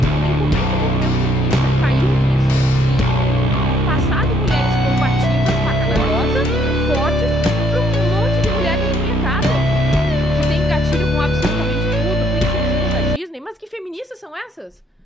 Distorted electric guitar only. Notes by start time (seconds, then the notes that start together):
0.04 D2
0.53 B1
1.53 C2
3.00 B1
3.50 C2
4.49 B1
5.48 C2
5.97 D2
7.47 A2
8.46 B1
9.44 C2
9.93 D2
11.44 A2
12.42 B1